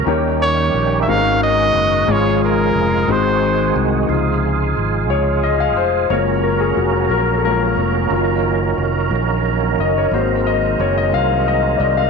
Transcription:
0.00 2.04 A#3 medium
0.00 1.04 C#4 medium
0.06 0.70 D#2 medium
0.06 1.04 D#3 medium
0.06 2.07 D#3 medium
0.06 1.07 G3 medium
0.06 1.07 C#4 medium
0.06 1.06 D#4 medium
0.06 1.08 G4 medium
0.06 1.07 G4 medium
0.06 1.08 A#4 medium
0.06 1.09 C#5 medium
0.42 0.97 C#5 medium
0.74 1.05 A#1 medium
1.02 1.11 E5 medium
1.06 1.71 G#1 medium
1.06 2.04 G#2 medium
1.06 4.06 G#3 medium
1.06 1.13 C4 soft
1.06 2.07 C#4 medium
1.06 2.08 D#4 medium
1.06 2.08 F#4 medium
1.06 2.08 G#4 medium
1.06 2.09 A#4 medium
1.06 1.42 F5 loud
1.13 2.07 C#4 medium
1.44 2.13 D#5 loud
1.75 2.05 F#1 medium
2.07 2.71 G#1 medium
2.07 3.05 G#2 medium
2.07 3.08 C#3 medium
2.07 3.08 F3 medium
2.07 3.08 G#3 medium
2.07 3.09 C#4 soft
2.07 3.08 F4 medium
2.07 3.09 F4 soft
2.07 4.07 G#4 medium
2.07 3.08 G#4 medium
2.07 3.10 C#5 medium
2.11 2.43 C#5 medium
2.44 3.13 A#4 medium
2.75 3.06 F1 medium
3.07 3.71 G#1 medium
3.07 4.05 G#2 medium
3.07 4.08 D#3 medium
3.07 4.09 C4 medium
3.07 4.08 C4 medium
3.07 4.09 D#4 medium
3.07 4.09 F#4 medium
3.07 4.10 G#4 medium
3.07 4.10 C5 medium
3.12 3.86 C5 medium
3.76 4.07 C2 medium
4.09 4.72 C#2 medium
4.09 6.07 C3 soft
4.09 6.07 F3 soft
4.09 6.08 G#3 soft
4.09 6.07 D#4 soft
4.09 6.09 F4 medium
4.09 6.08 G#4 medium
4.77 5.10 G#1 medium
5.10 5.77 C#2 medium
5.10 5.41 C#5 medium
5.43 5.61 D#5 medium
5.60 5.76 F5 medium
5.77 6.08 F1 medium
5.77 6.11 C5 medium
6.10 6.73 F#1 medium
6.10 12.09 F#3 medium
6.10 7.07 G#3 soft
6.10 7.07 A#3 soft
6.10 10.09 A#3 medium
6.10 10.09 C#4 medium
6.10 7.07 F4 soft
6.10 12.09 A#4 medium
6.10 6.45 C#5 medium
6.43 6.61 A#4 medium
6.60 6.78 G#4 medium
6.77 7.08 F1 medium
6.77 7.12 F#4 medium
7.10 7.74 A#1 medium
7.10 7.17 A#4 medium
7.38 7.45 A4 medium
7.45 7.75 G#3 soft
7.45 7.75 A#3 soft
7.45 7.75 F4 soft
7.45 9.08 A#4 medium
7.77 8.08 F1 medium
8.11 8.74 F#1 medium
8.11 12.09 D#3 medium
8.11 9.08 F#3 soft
8.11 9.09 C#4 soft
8.11 9.09 F4 medium
8.78 9.09 F1 medium
9.11 9.75 A#1 medium
9.79 10.10 F#1 medium
9.79 9.97 D#5 medium
9.98 10.13 C#5 medium
10.11 10.75 G#1 medium
10.11 12.09 G#3 medium
10.11 10.57 A#3 soft
10.11 10.58 C4 soft
10.11 12.09 C4 medium
10.11 10.58 F#4 medium
10.11 10.48 C5 medium
10.47 10.78 D#5 medium
10.79 11.11 F#1 medium
10.79 10.98 C#5 medium
10.98 11.03 D#5 medium
11.13 11.76 C2 medium
11.13 11.48 F5 medium
11.48 11.78 D#5 medium
11.77 12.09 C2 medium
11.77 11.81 D5 medium
11.77 11.98 D#5 medium
11.97 12.09 F5 medium

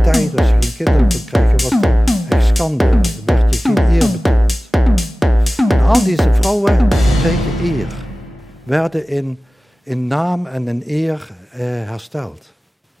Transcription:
0.14 open hi-hat loud
0.14 mid tom medium
0.38 kick loud
0.62 open hi-hat loud
0.87 kick loud
0.99 mid tom medium
1.11 open hi-hat loud
1.35 kick loud
1.59 open hi-hat loud
1.72 mid tom medium
1.83 kick loud
2.08 open hi-hat loud
2.08 mid tom medium
2.32 kick loud
2.56 open hi-hat loud
2.80 kick loud
2.93 mid tom medium
3.04 open hi-hat loud
3.29 kick loud
3.53 open hi-hat loud
3.65 mid tom medium
3.77 kick loud
4.01 open hi-hat loud
4.01 mid tom medium
4.25 kick loud
4.50 open hi-hat loud
4.74 kick loud
4.86 mid tom medium
4.98 open hi-hat loud
5.22 kick loud
5.46 open hi-hat medium
5.59 mid tom medium
5.71 kick loud
5.95 open hi-hat loud
5.95 mid tom medium
6.19 kick loud
6.43 open hi-hat loud
6.67 kick loud
6.80 mid tom medium
6.92 kick loud
6.92 crash medium
6.92 impact medium

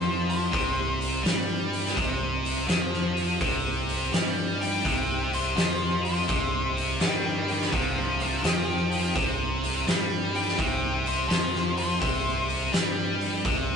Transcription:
0.00 0.49 F2 medium
0.00 0.51 F3 medium
0.00 0.25 G4 medium
0.00 0.27 C6 medium
0.30 0.97 G4 medium
0.30 0.99 C6 medium
0.30 open hi-hat soft
0.52 1.21 C2 medium
0.52 1.24 C3 medium
0.52 kick loud
0.52 open hi-hat medium
1.01 open hi-hat soft
1.23 1.92 G2 medium
1.23 1.95 G3 loud
1.23 snare loud
1.23 open hi-hat medium
1.73 open hi-hat soft
1.86 snare soft
1.96 2.65 C2 medium
1.96 2.67 C3 loud
1.96 kick medium
1.96 open hi-hat medium
2.45 open hi-hat soft
2.68 3.36 F2 medium
2.68 3.40 F3 loud
2.68 snare loud
2.68 open hi-hat medium
2.94 snare soft
3.17 open hi-hat soft
3.41 4.09 C2 medium
3.41 4.12 C3 medium
3.41 kick medium
3.41 open hi-hat medium
3.89 open hi-hat soft
4.12 4.80 G2 medium
4.12 4.83 G3 medium
4.12 snare medium
4.12 open hi-hat medium
4.61 5.29 D#4 medium
4.61 5.31 G5 medium
4.61 open hi-hat medium
4.84 5.53 C2 medium
4.84 5.56 C3 medium
4.84 kick medium
4.84 open hi-hat medium
5.33 6.01 G4 medium
5.33 6.03 C6 medium
5.33 open hi-hat soft
5.56 6.24 F2 medium
5.56 6.27 F3 loud
5.56 snare loud
5.56 open hi-hat medium
6.05 6.72 G4 medium
6.05 6.74 C6 medium
6.05 open hi-hat soft
6.28 6.96 C2 medium
6.28 6.99 C3 medium
6.28 kick medium
6.28 open hi-hat medium
6.77 open hi-hat soft
7.00 7.68 G2 medium
7.00 7.71 G3 medium
7.00 7.24 D#4 medium
7.00 7.24 A#4 medium
7.00 7.24 G5 medium
7.00 snare loud
7.00 open hi-hat medium
7.25 7.47 D#4 medium
7.25 7.47 A#4 medium
7.25 7.48 G5 medium
7.48 7.71 D#4 medium
7.48 7.72 A#4 medium
7.48 7.72 G5 medium
7.48 open hi-hat soft
7.62 snare soft
7.72 8.40 C2 medium
7.72 8.43 C3 medium
7.72 7.95 C4 medium
7.72 7.96 C5 medium
7.72 kick medium
7.72 open hi-hat medium
7.76 7.97 F5 medium
7.98 8.19 D4 medium
7.98 8.19 C5 medium
7.98 8.20 F5 medium
8.20 8.43 D4 medium
8.20 8.43 C5 medium
8.20 8.44 F5 medium
8.20 open hi-hat soft
8.44 9.11 F2 medium
8.44 9.15 F3 medium
8.44 9.12 D#4 medium
8.44 9.15 G5 medium
8.44 snare loud
8.44 open hi-hat medium
8.92 open hi-hat soft
9.15 9.83 C2 medium
9.15 9.86 C3 medium
9.15 kick loud
9.15 open hi-hat medium
9.64 open hi-hat soft
9.86 10.54 G2 medium
9.86 10.58 G3 medium
9.86 snare loud
9.86 open hi-hat medium
10.35 11.03 D#4 medium
10.35 11.04 G5 medium
10.35 open hi-hat soft
10.48 snare soft
10.57 11.26 C2 medium
10.57 11.28 C3 medium
10.57 kick medium
10.57 open hi-hat medium
11.06 11.74 G4 medium
11.06 11.76 C6 medium
11.06 open hi-hat soft
11.29 11.97 F2 medium
11.29 12.00 F3 medium
11.29 snare loud
11.29 open hi-hat medium
11.55 snare soft
11.78 12.46 G4 medium
11.78 12.47 C6 medium
11.78 open hi-hat medium
12.00 12.69 C2 medium
12.00 12.72 C3 medium
12.00 kick medium
12.00 open hi-hat medium
12.49 open hi-hat soft
12.72 13.41 G2 medium
12.72 13.44 G3 medium
12.72 snare loud
12.72 open hi-hat medium
13.21 open hi-hat soft
13.44 13.76 C2 medium
13.44 13.76 C3 medium
13.44 kick loud
13.44 open hi-hat soft

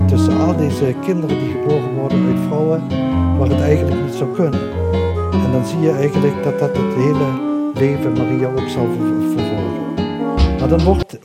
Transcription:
0.00 0.67 F#2 medium
0.00 0.25 A3 medium
0.00 0.25 D#4 medium
0.00 0.26 G#4 medium
0.12 0.55 D#4 medium
0.30 0.55 A3 medium
0.30 0.55 D#4 medium
0.30 0.55 G#4 medium
0.53 0.91 B3 medium
0.69 1.47 E3 soft
0.69 1.09 G#3 soft
0.69 1.09 D#4 soft
0.69 1.09 F#4 soft
0.94 1.15 C#4 medium
1.13 1.51 D#4 medium
1.29 1.66 G#3 medium
1.29 1.66 D#4 medium
1.29 1.66 F#4 medium
1.48 2.27 B2 soft
1.54 1.96 F#4 medium
1.69 2.06 G#3 medium
1.69 2.06 D#4 medium
1.69 2.06 F#4 medium
1.94 2.17 E4 medium
2.10 2.87 F#3 medium
2.10 2.87 A#3 medium
2.10 2.87 D#4 medium
2.15 2.46 D#4 medium
2.30 3.08 C3 soft
2.74 2.91 C#4 medium
2.90 3.47 D#3 medium
2.90 3.47 A3 medium
2.90 3.48 C4 medium
2.94 3.36 C4 medium
3.11 3.89 F2 medium
3.35 3.77 D4 medium
3.50 3.87 D#3 medium
3.50 3.87 A3 medium
3.50 3.88 C4 medium
3.75 4.15 F4 medium
3.90 4.69 A#2 soft
3.90 4.31 G#3 soft
3.90 4.31 C#4 soft
3.90 4.31 F4 medium
4.14 4.36 F#4 medium
4.34 4.73 G#4 medium
4.53 4.89 G#3 medium
4.53 4.89 C#4 medium
4.53 4.89 F4 medium
4.72 5.50 F2 medium
4.72 5.10 A#4 loud
4.93 5.30 G#3 medium
4.93 5.29 C#4 soft
4.93 5.30 F4 medium
5.15 5.37 G#4 loud
5.32 6.10 G3 medium
5.32 6.10 C#4 medium
5.32 5.77 E4 medium
5.32 6.10 F#4 medium
5.52 6.31 A2 soft
5.75 5.96 F#4 medium
5.95 6.34 G4 medium
6.14 6.71 G3 medium
6.14 6.71 C#4 medium
6.14 6.71 F#4 medium
6.34 7.12 E3 soft
6.34 6.78 B4 loud
6.74 7.00 G3 medium
6.74 7.00 C#4 medium
6.74 7.00 F#4 medium
6.74 6.98 A4 medium
6.96 7.39 C4 medium
7.14 7.93 G#3 soft
7.14 7.54 C4 soft
7.14 7.54 G4 medium
7.14 7.55 A#4 soft
7.38 7.70 D4 loud
7.76 8.12 C4 medium
7.76 8.13 G4 medium
7.76 8.12 A#4 medium
7.95 8.74 D#3 medium
7.95 8.41 D#4 medium
8.15 8.52 C4 medium
8.15 8.53 G4 medium
8.15 8.53 A#4 medium
8.40 8.79 G4 medium
8.57 9.34 B3 medium
8.57 9.34 D#4 medium
8.57 9.34 G#4 medium
8.76 9.55 F3 soft
8.76 8.97 F4 medium
8.98 9.41 D#4 medium
9.37 9.94 A#3 medium
9.37 9.94 D4 medium
9.37 9.64 E4 medium
9.37 9.95 G#4 medium
9.57 10.36 E3 soft
9.62 9.70 C#4 medium
9.62 9.74 F4 medium
9.70 9.81 C#4 medium
9.70 9.82 E4 medium
9.80 9.91 A#3 medium
9.80 9.92 C#4 medium
9.89 9.97 C#4 medium
9.89 9.98 E4 medium
9.97 10.34 A#3 soft
9.97 10.34 D4 medium
9.97 10.34 G#4 medium
10.19 10.61 A#3 medium
10.19 10.61 C#4 medium
10.37 10.94 D#2 loud
10.37 11.03 D#3 soft
10.37 10.78 F#3 soft
10.37 10.78 C#4 soft
10.37 10.78 F4 medium
10.37 kick medium
10.37 cross-stick medium
10.37 snare soft
10.58 10.80 B3 medium
10.58 10.82 D#4 medium
10.58 snare soft
10.78 11.03 C#4 medium
10.78 11.03 F4 medium
10.78 snare soft
10.98 11.03 A#1 medium
10.98 11.03 F#3 medium
10.98 kick soft
10.98 snare soft

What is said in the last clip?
tussen al deze kinderen die geboren worden uit vrouwen waar het eigenlijk niet zou kunnen. En dan zie je eigenlijk dat dat het hele leven Maria ook zal vervolgen. Maar dan wordt